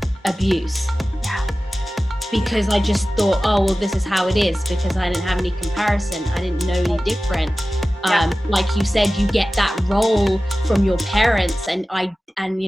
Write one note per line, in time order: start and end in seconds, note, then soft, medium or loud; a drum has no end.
0.02 0.12 G1 loud
0.02 11.66 G4 medium
0.02 kick loud
0.02 shekere soft
0.27 closed hi-hat medium
0.27 cowbell medium
0.27 low bongo soft
0.27 shekere loud
0.32 11.66 C5 medium
0.32 4.25 A#5 medium
0.40 0.90 C2 medium
0.40 mid tom medium
0.40 shekere medium
0.51 11.66 F5 medium
0.51 kick loud
0.51 cross-stick loud
0.51 shekere soft
0.64 low bongo medium
0.75 closed hi-hat medium
0.75 shekere loud
0.88 1.06 D2 loud
0.88 cowbell medium
0.88 shekere soft
1.00 kick loud
1.00 mid tom medium
1.00 shekere soft
1.13 1.21 G1 medium
1.13 low bongo soft
1.24 closed hi-hat medium
1.24 mid tom medium
1.24 shekere loud
1.37 1.68 G1 loud
1.37 shekere soft
1.49 kick loud
1.49 cross-stick loud
1.49 cowbell medium
1.49 low bongo medium
1.49 shekere soft
1.73 1.83 G1 loud
1.73 closed hi-hat medium
1.73 shekere medium
1.86 shekere medium
1.97 kick loud
1.97 low bongo soft
1.97 shekere soft
2.11 2.19 G1 loud
2.11 cowbell medium
2.22 closed hi-hat medium
2.22 shekere medium
2.35 2.85 C2 medium
2.35 mid tom medium
2.35 low bongo medium
2.35 shekere medium
2.46 kick loud
2.46 cross-stick loud
2.46 shekere soft
2.71 closed hi-hat loud
2.71 cowbell medium
2.71 shekere loud
2.84 3.01 D2 loud
2.84 low bongo soft
2.84 shekere medium
2.95 kick loud
2.95 shekere soft
3.08 3.16 G1 medium
3.19 closed hi-hat loud
3.19 mid tom medium
3.19 low bongo medium
3.19 shekere medium
3.32 3.41 G1 medium
3.32 cowbell medium
3.32 shekere medium
3.44 kick loud
3.44 cross-stick loud
3.44 shekere soft
3.57 kick medium
3.68 3.78 F1 loud
3.68 closed hi-hat medium
3.68 low bongo soft
3.68 shekere medium
3.82 shekere medium
3.93 4.02 G1 loud
3.93 kick loud
3.93 cowbell medium
3.93 shekere soft
4.06 low bongo medium
4.16 closed hi-hat loud
4.16 shekere loud
4.22 8.15 A5 medium
4.30 4.81 C2 medium
4.30 mid tom medium
4.30 shekere medium
4.41 kick loud
4.41 cross-stick loud
4.41 shekere soft
4.55 cowbell medium
4.55 low bongo soft
4.66 closed hi-hat loud
4.66 shekere loud
4.79 4.96 D2 loud
4.79 shekere medium
4.90 kick loud
4.90 mid tom medium
4.90 low bongo medium
4.90 shekere soft
5.03 5.11 G1 medium
5.15 closed hi-hat loud
5.15 mid tom medium
5.15 cowbell medium
5.15 shekere medium
5.27 5.58 G1 loud
5.27 shekere soft
5.39 kick loud
5.39 cross-stick loud
5.39 low bongo soft
5.39 shekere soft
5.63 5.73 G1 loud
5.63 closed hi-hat loud
5.63 shekere loud
5.77 cowbell medium
5.77 low bongo medium
5.77 shekere medium
5.88 kick loud
5.88 shekere soft
6.01 6.09 G1 loud
6.12 closed hi-hat loud
6.12 shekere loud
6.25 6.76 C2 medium
6.25 mid tom medium
6.25 low bongo soft
6.25 shekere medium
6.36 kick loud
6.36 cross-stick medium
6.36 cowbell medium
6.36 shekere soft
6.60 closed hi-hat loud
6.60 low bongo medium
6.60 shekere loud
6.74 6.91 D2 loud
6.74 shekere medium
6.85 kick loud
6.85 shekere soft
6.99 7.07 G1 medium
6.99 cowbell medium
7.10 closed hi-hat loud
7.10 mid tom medium
7.10 low bongo soft
7.10 shekere medium
7.23 7.36 G1 medium
7.23 shekere medium
7.34 7.52 A#1 medium
7.34 kick loud
7.34 cross-stick medium
7.34 shekere soft
7.47 kick medium
7.47 low bongo medium
7.58 7.68 G1 medium
7.58 closed hi-hat loud
7.58 cowbell medium
7.58 shekere medium
7.72 7.80 C2 loud
7.72 shekere medium
7.83 7.92 G1 loud
7.83 kick loud
7.83 shekere soft
8.07 closed hi-hat medium
8.07 cowbell medium
8.07 low bongo soft
8.07 shekere loud
8.12 11.66 A#5 medium
8.20 8.71 C2 medium
8.20 mid tom medium
8.20 shekere medium
8.32 kick loud
8.32 cross-stick medium
8.32 shekere soft
8.45 low bongo medium
8.56 closed hi-hat medium
8.56 shekere medium
8.69 8.86 D2 loud
8.69 cowbell medium
8.69 shekere soft
8.80 kick loud
8.80 mid tom medium
8.80 shekere soft
8.94 9.02 G1 medium
8.94 low bongo soft
9.05 closed hi-hat medium
9.05 mid tom medium
9.05 shekere loud
9.18 9.49 G1 loud
9.18 shekere medium
9.29 kick loud
9.29 cross-stick medium
9.29 cowbell medium
9.29 low bongo medium
9.29 shekere soft
9.54 9.63 G1 loud
9.54 closed hi-hat medium
9.54 shekere medium
9.67 shekere medium
9.78 kick loud
9.78 low bongo soft
9.78 shekere soft
9.91 9.99 G1 loud
9.91 cowbell medium
10.02 closed hi-hat medium
10.02 shekere medium
10.16 10.66 C2 medium
10.16 mid tom medium
10.16 low bongo medium
10.16 shekere medium
10.27 kick loud
10.27 cross-stick medium
10.27 shekere soft
10.51 closed hi-hat medium
10.51 cowbell medium
10.51 shekere medium
10.64 10.81 D2 loud
10.64 low bongo soft
10.64 shekere soft
10.76 kick loud
10.76 shekere soft
10.89 10.97 G1 medium
10.99 closed hi-hat medium
10.99 mid tom medium
10.99 low bongo medium
10.99 shekere medium
11.13 11.21 G1 medium
11.13 cowbell medium
11.13 shekere soft
11.24 kick loud
11.24 cross-stick medium
11.24 shekere soft
11.38 kick medium
11.49 11.58 F1 loud
11.49 closed hi-hat medium
11.49 low bongo soft
11.49 shekere medium
11.63 shekere medium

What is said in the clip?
abuse. Yeah. Because yeah. I just thought, oh, well, this is how it is because I didn't have any comparison. I didn't know any different yeah. um, like you said you get that role from your parents and i and you